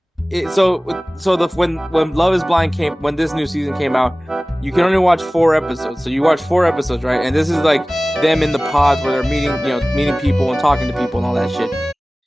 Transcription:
0.18 upright bass E2
0.43 accordion G3 B3 E4 G4
0.63 upright bass B1
0.88 accordion G3 B3 E4 G4
1.07 upright bass E2
1.34 accordion G3 B3 E4 G4
1.53 upright bass B1
1.75 accordion G3 B3 E4 G4
1.93 accordion G3 B3 E4 G4
2.12 upright bass B1
2.37 accordion F#3 B3 D4 F#4
2.57 upright bass F#2
2.81 accordion F#3 B3 D4 F#4
3.00 upright bass B1
3.26 accordion F#3 B3 D4 F#4
3.45 upright bass F#2
3.67 accordion F#3 B3 D4 F#4
3.85 accordion F#3 B3 D4 F#4
4.04 upright bass E2
4.28 accordion G3 B3 E4 G4
4.48 upright bass B1
4.72 accordion G3 B3 E4 G4
4.93 upright bass E2
5.17 accordion G3 B3 E4 G4
5.37 upright bass B1
5.59 accordion G3 B3 E4 G4
5.77 accordion G3 B3 E4 G4
5.97 upright bass B1
6.21 accordion F#3 B3 D4 F#4
6.40 upright bass F#2
6.65 accordion F#3 B3 D4 F#4
6.84 upright bass B1
7.10 accordion F#3 B3 D4 F#4
7.29 upright bass F#2
7.51 accordion F#3 B3 D4 F#4
7.70 accordion F#3 B3 D4 F#4
7.89 upright bass E2, violin E5
8.14 accordion G3 B3 E4 G4, violin D5
8.34 upright bass B1, violin E5
8.58 accordion G3 B3 E4 G4, violin F#5
8.78 upright bass E2, violin E5
9.03 accordion G3 B3 E4 G4, violin D5
9.22 upright bass B1, violin E5
9.43 accordion G3 B3 E4 G4, violin D5
9.62 accordion G3 B3 E4 G4, violin C#5
9.81 upright bass B1, violin D5
10.05 accordion F#3 B3 D4 F#4, violin C#5
10.26 upright bass F#2, violin B4
10.49 accordion F#3 B3 D4 F#4
10.53 violin D5
10.69 upright bass B1, violin D5
10.93 accordion F#3 B3 D4 F#4, violin B4
11.14 upright bass F#2, violin B4
11.34 accordion F#3 B3 D4 F#4
11.54 accordion F#3 B3 D4 F#4
11.72 upright bass E2, violin C#5

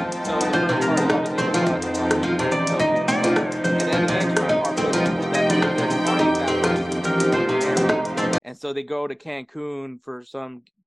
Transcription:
Already playing: string section F3 C4 D#4 G5 A5, electric slide guitar C5
0.12 closed hi-hat, shaker
0.25 analog synth bass C2, tabla tin, tabla ge, shaker
0.41 closed hi-hat, tabla na, shaker
0.53 analog synth bass F1, oud F3, electric slide guitar C5, kick, shaker
0.69 oud C3, tabla tin, shaker
0.82 electric slide guitar A#4, shaker
0.97 closed hi-hat, tabla na, tabla tin, low conga, shaker
1.10 oud D#4, kick, cross-stick, shaker
1.26 closed hi-hat, tabla na, shaker
1.38 analog synth bass F1, oud C4, electric slide guitar C5, tabla tin, low conga, shaker
1.54 oud F3, closed hi-hat, tabla tin, shaker
1.67 analog synth bass F2, kick, shaker
1.82 closed hi-hat, tabla na, shaker
1.95 shaker
2.11 cross-stick, closed hi-hat, tabla na, tabla ge, shaker
2.23 oud F3, kick, shaker
2.39 oud C3, closed hi-hat, tabla na, tabla ge, shaker
2.51 analog synth bass A1, electric slide guitar D5, shaker
2.67 closed hi-hat, shaker
2.79 analog synth bass F1, string section F3, oud D#4, electric slide guitar D#5, kick, shaker
2.96 tabla tin, shaker
3.08 oud C4, electric slide guitar D5, shaker
3.22 oud F3, string section C4, closed hi-hat, tabla na, tabla tin, low conga, shaker
3.36 kick, cross-stick, shaker
3.49 electric slide guitar C5, closed hi-hat, tabla na, shaker
3.64 analog synth bass F1, electric slide guitar C5, tabla tin, low conga, shaker
3.80 closed hi-hat, tabla tin, shaker
3.93 analog synth bass F1, oud F3, kick, shaker
4.08 oud C3, closed hi-hat, tabla ge, shaker
4.20 string section G4, low conga, shaker
4.37 string section G5, cross-stick, closed hi-hat, tabla ge, shaker
4.49 oud D#4, kick, shaker
4.65 closed hi-hat, shaker
4.77 analog synth bass C2, oud C4, tabla tin, tabla ge, shaker
4.93 oud F3, closed hi-hat, tabla na, shaker
5.06 analog synth bass F1, kick, shaker
5.22 tabla tin, shaker
5.34 electric slide guitar D#5, shaker
5.49 electric slide guitar D5, closed hi-hat, tabla na, tabla tin, low conga, shaker
5.62 oud F3, electric slide guitar C5, kick, cross-stick, shaker
5.78 oud C3, closed hi-hat, tabla na, shaker
5.90 analog synth bass F1, tabla tin, low conga, shaker
6.06 electric slide guitar A4, closed hi-hat, tabla tin, shaker
6.19 analog synth bass F2, oud D#4, electric slide guitar G4, kick, shaker
6.35 closed hi-hat, tabla na, shaker
6.48 oud C4, shaker
6.63 oud F3, cross-stick, closed hi-hat, tabla na, tabla ge, shaker
6.76 kick, shaker
6.91 closed hi-hat, tabla na, tabla ge, shaker
7.04 analog synth bass A1, electric slide guitar A#4, shaker
7.20 closed hi-hat, shaker
7.33 analog synth bass F1, oud F3, electric slide guitar C5, kick, shaker
7.48 oud C3, tabla tin, shaker
7.61 shaker
7.77 closed hi-hat, tabla na, tabla tin, low conga, shaker
7.89 oud D#4, kick, cross-stick, shaker
8.05 string section F5, closed hi-hat, tabla na, shaker
8.17 analog synth bass F1, oud C4, electric slide guitar A4, tabla tin, low conga, shaker
8.33 oud F3, closed hi-hat, tabla tin, shaker

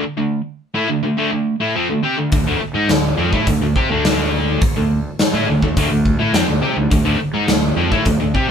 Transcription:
0.04 muted distorted electric guitar stroke
0.17 distorted electric guitar D3 A3
0.74 distorted electric guitar A3 E4
0.89 distorted electric guitar D3 A3
1.03 distorted electric guitar D3 A3
1.18 distorted electric guitar D3 A3
1.32 distorted electric guitar D3 A3
1.60 distorted electric guitar A3 E4
1.75 distorted electric guitar F3 C4
1.90 distorted electric guitar D3 A3
2.03 distorted electric guitar C4 G4
2.17 distorted electric guitar D3 A3
2.32 fingered electric bass D2, distorted electric guitar D3 A3, kick, open hi-hat
2.46 fingered electric bass D2, distorted electric guitar D3 A3
2.60 muted fingered electric bass stroke, muted distorted electric guitar stroke
2.74 fingered electric bass G#2, distorted electric guitar G#3 D#4
2.88 fingered electric bass D2, distorted electric guitar D3 A3, snare, open hi-hat
3.17 fingered electric bass F2, distorted electric guitar F3 C4
3.33 fingered electric bass A2, distorted electric guitar A3 E4, kick
3.46 fingered electric bass D2, distorted electric guitar D3 A3, kick, open hi-hat
3.61 fingered electric bass D2, distorted electric guitar D3 A3
3.76 fingered electric bass C3, distorted electric guitar C4 G4, kick
3.89 fingered electric bass D2, distorted electric guitar D3 A3 D4
4.05 snare, open hi-hat
4.62 muted fingered electric bass stroke, muted distorted electric guitar stroke, kick, open hi-hat
4.76 fingered electric bass D2, distorted electric guitar D3 A3
5.19 snare, open hi-hat
5.33 fingered electric bass A2, distorted electric guitar A3 E4
5.48 fingered electric bass D2, distorted electric guitar D3 A3
5.62 fingered electric bass D2, distorted electric guitar D3 A3, kick
5.77 fingered electric bass D2, distorted electric guitar D3 A3, kick, open hi-hat
5.90 fingered electric bass D2, distorted electric guitar D3 A3
6.06 kick
6.19 fingered electric bass A2, distorted electric guitar A3 E4
6.33 fingered electric bass F2, distorted electric guitar F3 C4, snare, open hi-hat
6.48 fingered electric bass D2, distorted electric guitar D3 A3
6.62 fingered electric bass C3, distorted electric guitar C4 G4
6.77 fingered electric bass D2, distorted electric guitar D3 A3
6.91 fingered electric bass D2, distorted electric guitar D3 A3, kick, open hi-hat
7.05 fingered electric bass D2, distorted electric guitar D3 A3
7.19 muted fingered electric bass stroke, muted distorted electric guitar stroke
7.34 fingered electric bass G#2, distorted electric guitar G#3 D#4
7.47 fingered electric bass D2, distorted electric guitar D3 A3, snare, open hi-hat
7.76 fingered electric bass F2, distorted electric guitar F3 C4
7.91 fingered electric bass A2, distorted electric guitar A3 E4, kick
8.05 fingered electric bass D2, distorted electric guitar D3 A3, kick, open hi-hat
8.19 fingered electric bass D2, distorted electric guitar D3 A3
8.34 fingered electric bass C3, distorted electric guitar C4 G4, kick

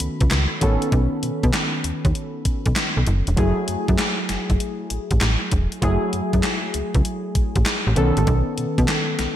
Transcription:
Already playing: synth keys D#3 A3 B3 C#4 F#4 A4 B5
0.00 fm bass C#2, closed hi-hat
0.20 fm bass C#2, kick, closed hi-hat
0.31 fm bass C#2, snare, clap, closed hi-hat
0.61 fm bass A1, synth keys D#3 B3 C#4 A4, kick, closed hi-hat
0.82 closed hi-hat
0.92 fm bass B1, kick, closed hi-hat
1.23 fm bass B2, closed hi-hat
1.43 fm bass B2, kick, closed hi-hat
1.53 snare, clap, closed hi-hat
1.84 fm bass D#2, closed hi-hat
2.05 fm bass D#2, kick, closed hi-hat
2.15 closed hi-hat
2.45 fm bass B1, kick, closed hi-hat
2.66 fm bass B1, kick, closed hi-hat
2.76 snare, clap, closed hi-hat
2.97 fm bass B1
3.07 fm bass F#1, closed hi-hat
3.27 fm bass E1, closed hi-hat
3.37 fm bass F#1, synth keys F#3 A3 E4 G#4, kick, closed hi-hat
3.68 fm bass F#2, closed hi-hat
3.88 fm bass F#2, kick, closed hi-hat
3.98 snare, clap, closed hi-hat
4.29 fm bass F#1, snare, closed hi-hat
4.50 fm bass F#1, kick, closed hi-hat
4.60 closed hi-hat
4.90 fm bass A1, closed hi-hat
5.11 fm bass A1, kick, closed hi-hat
5.21 fm bass A1, snare, clap, closed hi-hat
5.51 fm bass E1, kick, closed hi-hat
5.72 closed hi-hat
5.82 fm bass F#1, synth keys F#3 A3 E4 G#4, kick, closed hi-hat
6.13 fm bass F#2, closed hi-hat
6.33 fm bass F#2, kick, closed hi-hat
6.43 snare, clap, closed hi-hat
6.74 fm bass C#2, closed hi-hat
6.94 fm bass C#2, kick, closed hi-hat
7.05 closed hi-hat
7.35 fm bass A1, kick, closed hi-hat
7.56 fm bass A1, kick, closed hi-hat
7.66 snare, clap, closed hi-hat
7.87 fm bass A1
7.96 fm bass B1, synth keys D#3 B3 C#4 A4, closed hi-hat
8.17 fm bass A1, closed hi-hat
8.27 fm bass B1, kick, closed hi-hat
8.58 fm bass B2, closed hi-hat
8.78 fm bass B2, kick, closed hi-hat
8.88 snare, clap, closed hi-hat
9.19 fm bass B1, snare, closed hi-hat

